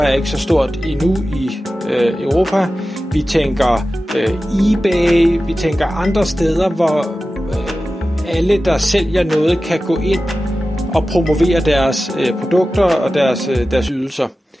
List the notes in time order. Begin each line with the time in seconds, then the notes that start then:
Already playing: G#1 F#3 C4 G#4
0.02 G#3, shaker
0.17 G#3
0.35 G#3, open hi-hat, shaker
0.50 G#1 G#3, kick, open hi-hat, shaker
0.68 F#4, shaker
0.83 D#4, claves
1.00 F#3, open hi-hat, high bongo, low conga, shaker
1.15 G#3, open hi-hat, shaker
1.33 C4, shaker
1.48 G#3
1.65 F#3 G#3 C4 A4, open hi-hat, shaker
1.81 G#3, open hi-hat, shaker
1.98 G#3, shaker
2.14 G#3
2.29 F#3 C4 F#4, kick, open hi-hat, high conga, shaker
2.33 G#4
2.46 D#4, clap, open hi-hat, shaker
2.64 F#3, shaker
2.79 G#3
2.96 C4, open hi-hat, shaker
3.11 F#1 G#3, kick, open hi-hat, shaker
3.29 G#3, shaker
3.44 G#3, low conga
3.61 G#3, open hi-hat, high bongo, shaker
3.76 G#3, open hi-hat, shaker
3.94 F#4, shaker
4.09 D#4, clap
4.26 F#3 E4 A4, kick, open hi-hat, high conga, shaker
4.42 E1 G#3, open hi-hat, shaker
4.59 C4, shaker
4.74 G#3, high bongo, high conga
4.90 F#1 F#3 G#3 E4 G#4, open hi-hat, high conga, claves, shaker
5.07 G#3, clap, open hi-hat, claves, shaker
5.25 G#3, shaker
5.40 G#3
5.57 F#4, open hi-hat, shaker
5.72 F#1 D#4, kick, open hi-hat, shaker
5.89 F#3, shaker
6.05 G#3, claves
6.22 C4, open hi-hat, high bongo, low conga, shaker
6.37 G#3, open hi-hat, shaker
6.55 G#3, shaker
6.71 G#3
6.87 F#3 G#3 E4 A4, open hi-hat, shaker
7.03 G#3, open hi-hat, shaker
7.21 F#4, shaker
7.35 E1 C4
7.51 F#3 E4, kick, open hi-hat, high conga, shaker
7.55 G#4
7.68 D#4, clap, open hi-hat, shaker
7.86 C4, shaker
8.01 C#2 G#3
8.18 D#4, open hi-hat, shaker
8.33 G#1 G#3 A3 C5 F#5, kick, open hi-hat, shaker
8.51 C4, shaker
8.65 G#3, low conga
8.83 G#3, open hi-hat, high bongo, shaker
8.98 G#3, open hi-hat, shaker
9.16 C4, shaker
9.31 G#3, clap
9.47 F#3 C4 F#4 A4, kick, open hi-hat, high conga, shaker
9.64 D#4, open hi-hat, shaker
9.81 F#3, shaker
9.96 G#1 G#3, high bongo, high conga
10.12 F#3 C4 G#4, open hi-hat, high conga, claves, shaker
10.28 G#3, clap, open hi-hat, claves, shaker
10.46 G#3, shaker
10.61 G#3
10.78 C4, open hi-hat, shaker
10.93 G#1 G#3, kick, open hi-hat, shaker
11.11 F#4, shaker
11.26 D#4, claves
11.43 F#3, open hi-hat, high bongo, low conga, shaker
11.59 G#3, open hi-hat, shaker
11.76 C4, shaker
11.92 G#3
12.09 F#3 G#3 C4 A4, open hi-hat, shaker
12.24 G#3, open hi-hat, shaker
12.42 C4, shaker
12.57 G#3
12.72 F#3 C4 F#4, kick, open hi-hat, high conga, shaker
12.77 G#4
12.89 D#4, clap, open hi-hat, shaker
13.06 F#3, shaker
13.22 G#3
13.39 C4, open hi-hat, shaker
13.54 C#2 E3 G#3 C#5 D#5, kick, open hi-hat, shaker
13.72 G#3, shaker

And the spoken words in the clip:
er ikke så stort endnu i øh, Europa. Vi tænker øh, eBay, vi tænker andre steder, hvor øh, alle, der sælger noget, kan gå ind og promovere deres øh, produkter og deres, øh, deres ydelser.